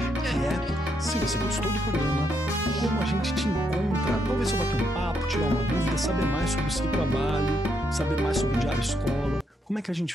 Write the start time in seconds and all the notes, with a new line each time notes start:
Already playing: A#1 C#4 C#5
0.15 D#4, high bongo, high conga, high timbale, claves
0.33 C#4 F4 F5, high conga
0.51 high bongo, high conga, high timbale
0.68 D#2 G3 G4, high bongo, high conga
0.87 high bongo, high conga, high timbale, claves
1.05 A#3 D#4 A#4, high bongo, high conga
1.22 G#1, high bongo, low bongo, high conga, high timbale, low timbale, claves
1.40 G#3 G#4, high bongo, high conga, high timbale
1.58 G#3 G#4, high bongo, high conga
1.75 high bongo, high conga, high timbale
1.94 C4 G4 C5, high bongo, high conga, high timbale, claves
2.11 D#2
2.30 D#4 C5 D#5, high bongo, high conga, high timbale
2.47 G#3 G#4, high bongo, high conga, high timbale, claves
2.66 D2, high bongo, low bongo, high conga, low timbale
2.83 A3 F4 A4, high bongo, high conga, high timbale
3.01 F#4, high bongo, high conga, high timbale, claves
3.19 C4 D4 C5, high conga
3.37 high bongo, high conga, high timbale
3.55 D2 F#3 F#4, high bongo, high conga
3.73 high bongo, high conga, high timbale, claves
3.90 A3 D4 A4, high bongo, high conga
4.07 G1, high bongo, low bongo, high conga, high timbale, low timbale, claves
4.26 G3 G4, high bongo, high conga, high timbale
4.43 G3 G4, high bongo, high conga
4.61 high bongo, high conga, high timbale
4.79 A#3 F4 A#4, high bongo, high conga, high timbale, claves
4.98 E1
5.15 D4 B4 D5, high bongo, high conga, high timbale
5.33 G#3 G#4, high bongo, high conga, high timbale, claves
5.50 A1, high bongo, low bongo, high conga, low timbale
5.68 C4 E4 C5, high bongo, high conga, high timbale
5.86 high bongo, high conga, high timbale, claves
5.90 D4
6.04 C4 D#4 D#5, high conga
6.22 high bongo, high conga, high timbale
6.39 G#1 G#3 G#4, high bongo, high conga
6.58 high bongo, high conga, high timbale, claves
6.75 G#1 C4 D#4 C5, high bongo, high conga
6.93 G1, high bongo, low bongo, high conga, high timbale, low timbale, claves
7.10 G3 G4, high bongo, high conga, high timbale
7.29 G3 G4, high bongo, high conga
7.46 high bongo, high conga, high timbale
7.65 A#3 F4 A#4, high bongo, high conga, high timbale, claves
7.82 D2
8.00 D4 A#4 D5, high bongo, high conga, high timbale
8.18 G3 G4, high bongo, high conga, high timbale, claves
8.36 G1, high bongo, low bongo, high conga, low timbale
8.53 A#3 F4 A#4, high bongo, high conga, high timbale
8.71 F4, high bongo, high conga, high timbale, claves
8.89 D4 G4 D5, high conga
9.07 high bongo, high conga, high timbale
9.24 A#1 G3 G4, high bongo, high conga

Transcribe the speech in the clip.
que é se você gostou do programa, como a gente te encontra, talvez eu bater um papo, tirar uma dúvida, saber mais sobre o seu trabalho, saber mais sobre o Diário Escola, como é que a gente